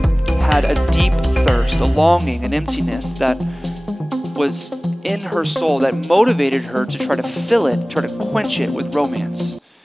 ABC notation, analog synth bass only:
X:1
M:4/4
L:1/16
Q:1/4=125
K:Fm
V:1 name="Analog synth bass" clef=bass
z2 C,, C,, z2 C,, C,, z2 C,, C,, z2 G,,, C,, | z16 | z16 | z16 |
z16 |]